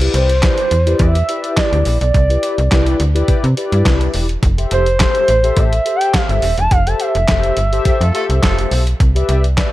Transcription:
0.00 E4 G4 B4 D5, closed hi-hat
0.14 C2 C5, closed hi-hat
0.29 closed hi-hat
0.42 E4 G4 B4 D5, kick, snare, clap, closed hi-hat
0.58 closed hi-hat
0.71 E2, closed hi-hat
0.86 E4 G4 B4 D5, closed hi-hat
0.99 E2 E5, kick, closed hi-hat
1.15 closed hi-hat
1.28 E4 G4 B4 D5, closed hi-hat
1.44 closed hi-hat
1.57 D5, kick, snare, clap, closed hi-hat
1.73 D2, closed hi-hat
1.85 A#1, open hi-hat
2.01 B1 D5, closed hi-hat
2.14 C2, kick, closed hi-hat
2.29 E4 G4 B4 D5, closed hi-hat
2.43 closed hi-hat
2.58 C2, closed hi-hat
2.71 C2 E4 G4 B4 D5, kick, snare, clap, closed hi-hat
2.86 closed hi-hat
3.00 D2, closed hi-hat
3.14 E4 G4 B4 D5, closed hi-hat
3.28 C3, kick, closed hi-hat
3.44 C3, closed hi-hat
3.57 E4 G4 B4 D5, closed hi-hat
3.72 G2, closed hi-hat
3.85 C2, kick, snare, clap, closed hi-hat
4.01 closed hi-hat
4.14 E1, open hi-hat
4.29 closed hi-hat
4.43 F1, kick, closed hi-hat
4.57 G4 A4 C5 E5, closed hi-hat
4.71 F1 C5, closed hi-hat
4.86 closed hi-hat
5.00 G4 A4 C5 E5, kick, snare, clap, closed hi-hat
5.15 closed hi-hat
5.28 A1, closed hi-hat
5.43 G4 A4 C5 E5, closed hi-hat
5.57 A1 E5, kick, closed hi-hat
5.73 closed hi-hat
5.85 G4 A4 C5 E5, closed hi-hat
5.96 G5
6.01 closed hi-hat
6.14 F5, kick, snare, clap, closed hi-hat
6.29 G1 E5, closed hi-hat
6.42 D#1, open hi-hat
6.58 E1 A5, closed hi-hat
6.71 F1 F5, kick, closed hi-hat
6.87 G4 A4 C5 E5 A5, closed hi-hat
7.00 E5, closed hi-hat
7.15 F1, closed hi-hat
7.28 F1 G4 A4 C5 E5, kick, snare, clap, closed hi-hat
7.43 closed hi-hat
7.57 G1, closed hi-hat
7.72 G4 A4 C5 E5, closed hi-hat
7.85 F2, kick, closed hi-hat
8.01 F2 A3 F4 A4, closed hi-hat
8.14 A3 F4 G4 A4 C5 E5, closed hi-hat
8.30 C2, closed hi-hat
8.43 F1 A3 F4 A4, kick, snare, clap, closed hi-hat
8.59 closed hi-hat
8.71 B1, open hi-hat
8.87 closed hi-hat
9.00 C2, kick, closed hi-hat
9.15 G4 B4 D5 E5, closed hi-hat
9.29 C2, closed hi-hat
9.44 closed hi-hat
9.57 G4 B4 D5 E5, kick, snare, clap, closed hi-hat

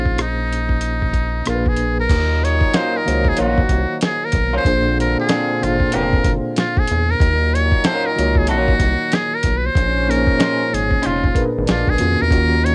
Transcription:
Already playing: A#1 A#2 A#3 C#4 D#4 F4 G#4 C5
0.05 kick
0.18 D#4, cross-stick, closed hi-hat
0.53 closed hi-hat
0.69 kick
0.81 closed hi-hat
1.02 kick
1.13 kick, closed hi-hat
1.46 A#1 A#2 A#3 D4 F4 G#4 A#4, cross-stick, closed hi-hat
1.55 B4
1.66 G#4, kick
1.77 closed hi-hat
2.00 A#4
2.09 D#2 A#2 F#3 D#4, kick, closed hi-hat, crash
2.44 C#5, closed hi-hat
2.61 kick
2.74 F#3 A#3 C#4 F4 C5, snare, closed hi-hat
2.97 A#4
3.05 C#2 D#3 A#3 F#4 C5 F5, closed hi-hat
3.14 C#5
3.25 G#4, kick
3.37 A#1 F#3 A#3 C#4 F4 F#4, closed hi-hat
3.58 kick
3.69 C2, kick, closed hi-hat
4.01 G#4, snare, closed hi-hat
4.25 A#4
4.32 B1, kick, closed hi-hat
4.53 F#3 A#3 C#4 F4 C5
4.65 A#1 A#2 D3 A#3 C4 D4 F4 G#4 C5, kick, closed hi-hat
5.00 A#4, closed hi-hat
5.20 G#4
5.29 F3 C4 D4 G#4, snare, closed hi-hat
5.61 G#1 A#2 A#3 D4 F4 G#4 C5, closed hi-hat
5.80 kick
5.92 F1 F3 C4 D4 G#4 A#4, closed hi-hat
6.13 kick
6.24 F#1, kick, closed hi-hat
6.56 F4, snare, closed hi-hat
6.77 G#4, kick
6.87 E2, closed hi-hat
7.11 A#4
7.20 D#2 A#2 F#3 D#4, kick, closed hi-hat
7.54 C#5, closed hi-hat
7.72 kick
7.84 F#3 C#4 F4 A#4 C5, snare, closed hi-hat
8.06 A#4
8.16 C#2 D#3 A#3 F4 F#4 C#5, closed hi-hat
8.35 G#4, kick
8.47 A#1 F#3 C#4 F4 F#4 A#4, closed hi-hat
8.68 kick
8.80 C2, kick, closed hi-hat
9.12 G#4, snare, closed hi-hat
9.34 A#4
9.43 B1, kick, closed hi-hat
9.57 B4
9.66 C5
9.75 A#1 G#2 F3 C#4, kick, closed hi-hat
10.07 A#2 A#3 C#4 D#4 G#4 A#4 C5, closed hi-hat
10.27 kick
10.39 C#4 D#4 G#4 C5, snare, closed hi-hat
10.74 G#1 G#4, closed hi-hat
10.91 kick
11.02 F1 C#4 D#4 F4 G#4 C5, closed hi-hat
11.24 kick
11.35 G#1 A#2 D4 G#4 A#4 B4, kick, closed hi-hat
11.58 G#1
11.67 A#1 B2 G#3 D4 F4, snare, closed hi-hat
11.87 B1 G#4, kick
11.98 F2 D#3 A#3 C#4 F4 F#4, closed hi-hat
12.21 E2 A#4
12.30 D#2 A#2 D#3 F#3 A#3 C#4 D#4 F4 F#4, kick, closed hi-hat
12.65 C#5, closed hi-hat

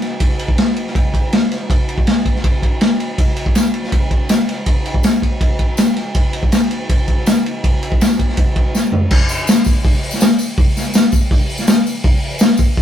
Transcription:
0.02 snare, ride
0.20 kick, ride
0.39 ride
0.48 kick
0.58 snare, ride
0.76 ride
0.87 snare
0.95 kick, ride
1.14 kick, ride
1.33 snare, ride
1.52 snare, ride
1.70 kick, ride
1.89 ride
1.98 kick
2.07 snare, ride
2.25 kick, ride
2.36 snare
2.44 kick, ride
2.63 kick, ride
2.81 snare, ride
3.00 ride
3.18 kick, ride
3.36 ride
3.46 kick
3.55 snare, ride, tambourine
3.74 ride
3.84 snare
3.92 kick, ride
4.11 kick, ride
4.29 snare, ride, tambourine
4.49 snare, ride
4.66 kick, ride
4.86 ride
4.94 kick
5.03 snare, ride, tambourine
5.22 kick, ride
5.41 kick, ride
5.59 kick, ride
5.77 snare, ride, tambourine
5.96 snare, ride
6.15 kick, ride
6.33 ride
6.43 kick
6.52 snare, ride, tambourine
6.71 ride
6.89 kick, ride
7.08 kick, ride
7.26 snare, ride, tambourine
7.46 ride
7.64 kick, ride
7.83 ride
7.92 kick
8.01 snare, ride, tambourine
8.19 kick, ride
8.29 snare
8.37 kick, ride
8.56 kick, ride
8.75 snare, tambourine
8.92 floor tom
9.11 kick, crash
9.29 open hi-hat, tambourine
9.39 tambourine
9.47 snare, open hi-hat, tambourine
9.57 tambourine
9.64 kick, open hi-hat, tambourine
9.85 kick, open hi-hat
9.93 tambourine
10.03 open hi-hat
10.11 snare, tambourine
10.20 snare, open hi-hat, tambourine
10.39 open hi-hat, tambourine
10.48 tambourine
10.58 kick, open hi-hat
10.76 snare, open hi-hat, tambourine
10.85 tambourine
10.94 snare, open hi-hat, tambourine
11.12 kick, open hi-hat, tambourine
11.31 kick, open hi-hat
11.40 tambourine
11.49 open hi-hat
11.58 snare, tambourine
11.67 snare, open hi-hat, tambourine
11.86 open hi-hat, tambourine
11.95 tambourine
12.04 kick, open hi-hat
12.23 open hi-hat
12.31 tambourine
12.39 snare, open hi-hat, tambourine
12.48 tambourine
12.57 kick, open hi-hat, tambourine
12.77 kick, open hi-hat

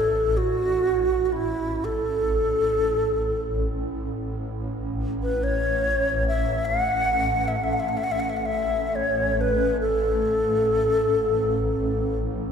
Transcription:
Already playing: A1 A4
0.37 F#4
1.25 F#4
1.32 E4
1.85 A4
2.25 A1
5.23 B4
5.44 C#5
6.28 E5
6.65 F#5
7.48 E5
7.56 F#5
7.64 E5
7.73 F#5
7.80 E5
7.89 F#5
7.97 E5
8.04 F#5
8.12 E5
8.20 F#5
8.29 E5
8.37 F#5
8.46 E5
8.95 C#5
9.41 B4
9.80 A4

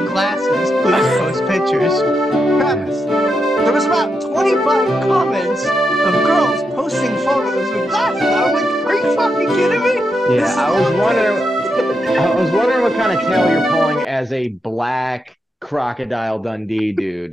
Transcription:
0.06 G3 B3 D4 G4 C5
0.19 D5
0.29 B3 D4 G4
0.36 B4
0.52 E3 G3 C4 G4 C5
0.69 C5
0.77 G3 C4 G4
0.83 A4
1.01 C3 E3 G3 C4 G4
1.07 B4
1.14 C5
1.32 E3 G3 C4 A4
1.47 G4
1.55 G3 C4 G4
1.79 D3 A3 D4 F#4
1.97 A4
2.04 D3 A3 D4 F#4
2.10 A4
2.30 D2 A2 D3 A3 D4 F#4
2.43 F#4
2.61 D3 A3 D4 F#4
2.85 D3 A3 D4 F#4
3.07 G3 A3 D4 G4 A4
3.21 D5
3.26 C5
3.33 A3 D4 G4
3.39 C5
3.57 G3 A3 D4 G4 A4
3.71 A4
3.89 G3 A3 D4 G4
4.12 A3 D4 G4
4.34 E3 G3 C4 G4
4.48 A4 B4
4.53 A4
4.60 G3 C4 G4
4.66 A4
4.85 C3 E3 G3 C4 G4
4.99 G4
5.16 E3 G3 C4 G4
5.31 B4
5.39 G3 C4 G4
5.50 C5
5.62 D3 A3 D4 F#4 D5
5.89 D3 A3 D4 F#4
6.12 D2 A2 D3 A3 D4 F#4
6.45 D3 A3 D4 F#4
6.66 D3 A3 D4 F#4
6.90 C3 E3 G3 C4 G4 C5
7.16 G3 C4 G4
7.24 C5
7.31 G3 C4 G4
7.38 A4
7.42 B4
7.56 C5
7.74 E3 G3 C4 G4
7.86 E3 G3 C4 G4 E5
8.05 E3 G3 C4 G4
8.15 G5
8.19 D2 A2 E3 A3 D4 F#4 F#5
8.43 E3 A3 D4 F#4
8.53 D5
8.59 E3 A3 D4 F#4
8.85 B4
9.01 E3 A3 D4 F#4
9.16 E3 A3 D4 F#4 A4
9.33 E3 A3 D4 F#4
9.47 D3 G3 B3 G4 B4
9.73 G3 B3 G4
9.80 B4
9.89 G3 B3 G4
9.94 A4 B4
10.11 B4
10.29 D3 G3 B3 G4
10.42 D3 G3 B3 D5
10.46 G4
10.61 D3 G3 B3 G4
10.75 C3 E3 G3 C4 C5
10.79 G4
10.93 B4
11.02 G3 C4 G4
11.07 C5
11.18 G3 C4 G4
11.40 E5
11.59 E3 G3 C4 G4
11.71 E3 G3 D5
11.76 C4 G4
11.89 E3 G3 C5
11.93 C4 G4
12.04 A2 E3 A3 C4 C5
12.08 E4
12.31 A3 C4 E4
12.36 C5
12.47 A3 C4 E4
12.53 B4
12.67 C5
12.88 E3 A3 C4 E4
13.00 E3 C4 E5
13.04 A3 E4
13.19 E3 A3 C4 E4
13.31 B2 G3 A3 B3 D4 F#5
13.59 A3 B3 D4
13.64 D5
13.74 A3 B3 D4
13.95 B4

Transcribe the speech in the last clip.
glasses please post pictures? Travis, yeah. there was about 25 comments of girls posting photos with glasses on. I'm like, are you fucking kidding me? Yeah, I was wondering I was wondering what kind of tail you're pulling as a black crocodile Dundee dude,